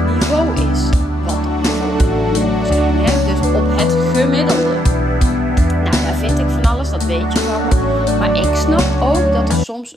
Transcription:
Already playing: picked electric bass E2, clean electric guitar E3 B3 D4 G4, analog synth pad G3 B3 D4 E4, soft synth lead G4
0.20 picked electric bass D2, clean electric guitar B3, snare, closed hi-hat, tambourine
0.56 picked electric bass C#2, clean electric guitar D4, closed hi-hat
0.92 picked electric bass D2, analog synth pad F#3 A3 D4 F#4, kick, closed hi-hat
1.28 clean electric guitar A3, closed hi-hat
1.63 clean electric guitar D4, soft synth lead A4, snare, closed hi-hat, tambourine
1.99 picked electric bass A1, clean electric guitar F#4, kick, closed hi-hat
2.35 clean electric guitar A3, soft synth lead D5, closed hi-hat
2.70 picked electric bass D2, clean electric guitar D4, closed hi-hat
3.06 picked electric bass C#2, clean electric guitar A3, soft synth lead C#5, snare, closed hi-hat, tambourine
3.41 picked electric bass D2, clean electric guitar D4, soft synth lead B4, closed hi-hat
3.78 picked electric bass E2, clean electric guitar E3, analog synth pad G3 B3 E4, closed hi-hat
4.14 clean electric guitar B3, closed hi-hat
4.49 clean electric guitar D4, snare, closed hi-hat, tambourine
4.85 picked electric bass B1, clean electric guitar G4, kick, closed hi-hat
5.21 clean electric guitar B3, kick, closed hi-hat
5.56 picked electric bass E2, clean electric guitar D4, kick, closed hi-hat
5.92 picked electric bass D2, clean electric guitar B3, snare, closed hi-hat, tambourine
6.28 picked electric bass C#2, clean electric guitar D4, closed hi-hat
6.63 picked electric bass D2, analog synth pad F#3 A3 D4 F#4, kick, closed hi-hat
7.00 clean electric guitar A3, closed hi-hat
7.35 clean electric guitar D4, soft synth lead A4, snare, closed hi-hat, tambourine
7.71 picked electric bass A1, clean electric guitar F#4, soft synth lead C#5, kick, closed hi-hat
8.07 clean electric guitar A3, soft synth lead D5, closed hi-hat
8.43 picked electric bass D2, clean electric guitar D4, closed hi-hat
8.77 picked electric bass C#2, clean electric guitar A3, soft synth lead C#5, snare, closed hi-hat, tambourine
9.14 picked electric bass D2, clean electric guitar D4, closed hi-hat
9.50 picked electric bass E2, clean electric guitar E3, analog synth pad G3 B3 E4, soft synth lead B4, closed hi-hat

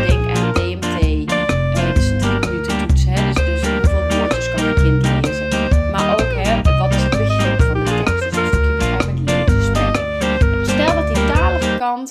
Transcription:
Already playing: alto saxophone C5
0.09 upright bass A#1, alto saxophone G#4, kick, cabasa
0.34 clean electric guitar F3 A#3 D4 F4, closed hi-hat, cabasa
0.43 alto saxophone A#4
0.56 upright bass F2, cross-stick, cabasa
0.82 clean electric guitar F3 A#3 D4 F4, closed hi-hat, cabasa
1.02 upright bass D2, kick, cabasa
1.28 clean electric guitar F3 A#3 D4 F4, alto saxophone D5, closed hi-hat, cabasa
1.49 upright bass F1, muted clean electric guitar stroke, cross-stick, cabasa
1.75 clean electric guitar F3 A#3 D4 F4, alto saxophone C5, closed hi-hat, cabasa
1.96 upright bass G1, kick, cabasa
2.22 clean electric guitar G3 A#3 D4 G4, alto saxophone A#4, closed hi-hat, cabasa
2.43 upright bass D2, alto saxophone A#4, cross-stick, cabasa
2.68 clean electric guitar G3 A#3 D4 G4, closed hi-hat, cabasa
2.90 upright bass C2, kick, cabasa
3.16 clean electric guitar G3 A#3 D4 G4, closed hi-hat, cabasa
3.36 upright bass D2, alto saxophone C5, muted clean electric guitar stroke, cross-stick, cabasa
3.63 clean electric guitar G3 A#3 D4 G4, alto saxophone A#4, closed hi-hat, cabasa
3.84 upright bass D#2, alto saxophone D5, kick, cabasa
4.10 clean electric guitar G3 A#3 D#4 G4, closed hi-hat, cabasa
4.30 upright bass A#1, alto saxophone C5, cross-stick, cabasa
4.57 clean electric guitar G3 A#3 D#4 G4, closed hi-hat, cabasa
4.61 alto saxophone A#4
4.77 upright bass C2, kick, cabasa
5.04 clean electric guitar G3 A#3 D#4 G4, closed hi-hat, cabasa
5.24 upright bass D2, alto saxophone C5, muted clean electric guitar stroke, cross-stick, cabasa
5.52 clean electric guitar G3 A#3 D#4 G4, closed hi-hat, cabasa
5.71 upright bass D#2, alto saxophone D5, kick, cabasa
5.92 alto saxophone D5
5.98 clean electric guitar G3 A#3 D#4 G4, alto saxophone D#5, closed hi-hat, cabasa
6.18 upright bass A#1, alto saxophone C5, cross-stick, cabasa
6.45 clean electric guitar G3 A#3 D#4 G4, closed hi-hat, cabasa
6.65 upright bass C2, alto saxophone D#5, kick, cabasa
6.83 alto saxophone D5
6.91 clean electric guitar G3 A#3 D#4 G4, closed hi-hat, cabasa
6.98 alto saxophone C5
7.11 upright bass G#1, alto saxophone D5, muted clean electric guitar stroke, cross-stick, cabasa
7.30 alto saxophone D#5
7.39 clean electric guitar G3 A#3 D#4 G4, closed hi-hat, cabasa
7.45 alto saxophone C5
7.59 upright bass A#1, alto saxophone A#4, kick, cabasa
7.75 alto saxophone G4
7.85 clean electric guitar F3 A#3 D4 F4, closed hi-hat, cabasa
7.91 alto saxophone G#4
8.06 upright bass F2, alto saxophone A#4, cross-stick, cabasa
8.21 alto saxophone C5
8.32 clean electric guitar F3 A#3 D4 F4, closed hi-hat, cabasa
8.37 alto saxophone A#4
8.53 upright bass D2, kick, cabasa
8.79 upright bass A#1, clean electric guitar F3 A#3 D4 F4, closed hi-hat, cabasa
8.99 upright bass F1, muted clean electric guitar stroke, cross-stick, cabasa
9.27 clean electric guitar F3 A#3 D4 F4, alto saxophone D5, closed hi-hat, cabasa
9.48 upright bass G1, alto saxophone A#4, kick, cabasa
9.74 clean electric guitar G3 A#3 D4 G4, alto saxophone D#5, closed hi-hat, cabasa
9.95 upright bass D2, alto saxophone D5, cross-stick, cabasa
10.21 clean electric guitar G3 A#3 D4 G4, alto saxophone C5, closed hi-hat, cabasa
10.41 upright bass G1, alto saxophone A#4, kick, cabasa
10.67 clean electric guitar G3 A#3 D4 G4, alto saxophone C5, closed hi-hat, cabasa
10.88 upright bass D2, alto saxophone D5, muted clean electric guitar stroke, cross-stick, cabasa
11.14 clean electric guitar G3 A#3 D4 G4, alto saxophone A#4, closed hi-hat, cabasa
11.35 upright bass D#2, alto saxophone C5, kick, cabasa
11.61 clean electric guitar G3 A#3 D#4 G4, closed hi-hat, cabasa

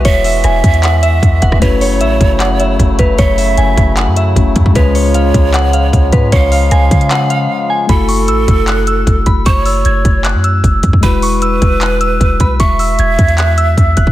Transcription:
Already playing: harmonium E3 G#3 B3 F#4, tine electric piano G#3 E4 F#4
0.05 808-style bass E1, synth bell C#5, pan flute E5, kick, closed hi-hat
0.24 synth bell E5, open hi-hat
0.44 808-style bass E1, synth bell G#5, cross-stick, closed hi-hat
0.64 808-style bass E2, kick, closed hi-hat
0.74 closed hi-hat
0.83 synth bell F#5, clap, closed hi-hat
1.03 synth bell E5, closed hi-hat
1.23 808-style bass E2, kick, closed hi-hat
1.42 808-style bass E1, synth bell F#5, kick, closed hi-hat
1.52 kick, cross-stick
1.60 808-style bass F#1, harmonium C#3 F#3 A3 E4, tine electric piano A3 C#4 E4, synth bell B4, pan flute C#5, kick, closed hi-hat
1.64 tine electric piano F#4
1.81 synth bell C#5, open hi-hat
2.01 808-style bass A1, synth bell E5, closed hi-hat
2.21 808-style bass F#1, kick, closed hi-hat
2.40 synth bell F#5, clap, closed hi-hat
2.60 synth bell E5, closed hi-hat
2.79 808-style bass F#1, kick, closed hi-hat
2.99 808-style bass F#1, synth bell B4, kick, closed hi-hat
3.19 808-style bass F#1, synth bell C#5, pan flute E5, kick, closed hi-hat
3.38 synth bell E5, open hi-hat
3.58 808-style bass F#1, synth bell G#5, closed hi-hat
3.77 808-style bass F#1, kick, closed hi-hat
3.97 synth bell F#5, clap, closed hi-hat
4.07 808-style bass F#2
4.16 synth bell E5, closed hi-hat
4.35 808-style bass F#1, tine electric piano A3 C#4 E4 F#4, kick, closed hi-hat
4.56 808-style bass F#2, kick, closed hi-hat
4.66 kick
4.73 808-style bass C#2, harmonium F3 G#3 F4, tine electric piano G#3 C#4 F4, synth bell B4, pan flute C#5, kick, closed hi-hat
4.78 tine electric piano G#4
4.95 synth bell C#5, open hi-hat
5.14 synth bell F5, closed hi-hat
5.34 808-style bass C#2, kick, closed hi-hat
5.54 synth bell F#5, clap, closed hi-hat
5.73 synth bell F5, closed hi-hat
5.93 808-style bass C#2, kick, closed hi-hat
6.12 808-style bass G#2, synth bell B4, kick, closed hi-hat
6.32 808-style bass C#2, synth bell C#5, pan flute F5, kick, closed hi-hat
6.52 synth bell F5, open hi-hat
6.71 808-style bass C#2, synth bell G#5, cross-stick, closed hi-hat
6.91 808-style bass C#3, kick, closed hi-hat
7.01 closed hi-hat
7.11 synth bell F#5, clap, closed hi-hat
7.30 synth bell F5, closed hi-hat
7.70 synth bell G#5
7.87 808-style bass F#1, tine electric piano A3 E4, pan flute A4, synth bell B5, kick, closed hi-hat
7.92 tine electric piano F#4
8.09 synth bell C#6, open hi-hat
8.28 808-style bass A1, synth bell E6, closed hi-hat
8.48 808-style bass F#1, kick, closed hi-hat
8.68 synth bell F#6, clap, closed hi-hat
8.87 synth bell E6, closed hi-hat
9.07 808-style bass F#1, kick, closed hi-hat
9.26 808-style bass F#1, synth bell B5, kick, closed hi-hat
9.46 808-style bass F#1, pan flute C5, synth bell C#6, kick, closed hi-hat
9.58 pan flute C#5
9.66 synth bell E6, open hi-hat
9.85 808-style bass F#1, synth bell G#6, closed hi-hat
10.05 808-style bass F#1, kick, closed hi-hat
10.25 synth bell F#6, clap, closed hi-hat
10.34 808-style bass F#2
10.44 synth bell E6, closed hi-hat
10.64 808-style bass F#1, kick, closed hi-hat
10.83 808-style bass F#2, kick, closed hi-hat
10.93 kick
11.01 808-style bass E1, tine electric piano G#3 E4, pan flute B4, synth bell B5, kick, closed hi-hat
11.05 tine electric piano F#4
11.22 synth bell C#6, open hi-hat
11.42 synth bell E6, closed hi-hat
11.62 808-style bass E1, kick, closed hi-hat
11.81 synth bell F#6, clap, closed hi-hat
12.01 synth bell E6, closed hi-hat
12.21 808-style bass E1, kick, closed hi-hat
12.40 808-style bass B1, synth bell B5, kick, closed hi-hat
12.60 808-style bass E1, pan flute E5, synth bell C#6, kick, closed hi-hat
12.79 synth bell E6, open hi-hat
12.99 808-style bass E1, synth bell G#6, closed hi-hat
13.19 808-style bass E2, kick, closed hi-hat
13.28 closed hi-hat
13.38 synth bell F#6, clap, closed hi-hat
13.58 synth bell E6, closed hi-hat
13.78 808-style bass E2, kick, closed hi-hat
13.97 808-style bass E1, synth bell F#6, kick, closed hi-hat
14.07 kick

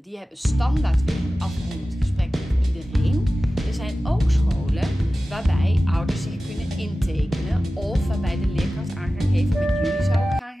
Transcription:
0.44 upright bass C2, tine electric piano C3 F3 A#3 D4, kick, closed hi-hat
0.77 kick, closed hi-hat
0.94 kick, closed hi-hat
1.07 upright bass F2, snare, closed hi-hat
1.40 open hi-hat
1.56 upright bass C2
1.71 closed hi-hat
2.02 upright bass G2, kick, closed hi-hat
2.19 kick
2.34 snare, closed hi-hat
2.50 upright bass C2
2.64 closed hi-hat
2.81 muted upright bass stroke, closed hi-hat
2.93 upright bass G1, tine electric piano C3 F3 A#3 D4, kick, closed hi-hat
3.13 closed hi-hat
3.27 kick, closed hi-hat
3.44 kick
3.57 upright bass C2, snare, closed hi-hat
3.89 closed hi-hat
4.07 upright bass A#1
4.19 upright bass C2, tine electric piano D3 G3 C4 E4, closed hi-hat
4.38 closed hi-hat
4.51 upright bass G2, kick, closed hi-hat
4.69 kick, closed hi-hat
4.82 snare, closed hi-hat
5.00 upright bass C2, kick, closed hi-hat
5.14 open hi-hat
5.32 muted upright bass stroke
5.44 upright bass F2, tine electric piano D3 G3 C4 E4, kick, closed hi-hat
5.77 kick, closed hi-hat
5.94 kick, closed hi-hat
6.08 upright bass A2, snare, closed hi-hat
6.40 open hi-hat
6.58 upright bass F2
6.71 closed hi-hat
7.02 upright bass C2, kick, closed hi-hat
7.19 kick
7.31 tine electric piano D3 G3 C4 E4, snare, closed hi-hat
7.51 upright bass F2
7.64 closed hi-hat
7.81 muted upright bass stroke, closed hi-hat
7.92 upright bass D2, tine electric piano D3 G3 C4 F4, kick, closed hi-hat
8.13 closed hi-hat
8.27 kick, snare, closed hi-hat
8.44 kick
8.58 upright bass G2, snare, closed hi-hat
8.90 closed hi-hat
9.06 upright bass D2
9.18 upright bass G1, tine electric piano F3 G#3 B3 D4, closed hi-hat
9.38 closed hi-hat
9.52 upright bass D2, flute D5, kick, closed hi-hat
9.69 kick, closed hi-hat
9.84 snare
9.99 upright bass G1
10.14 flute G5, mid tom
10.31 muted upright bass stroke, floor tom

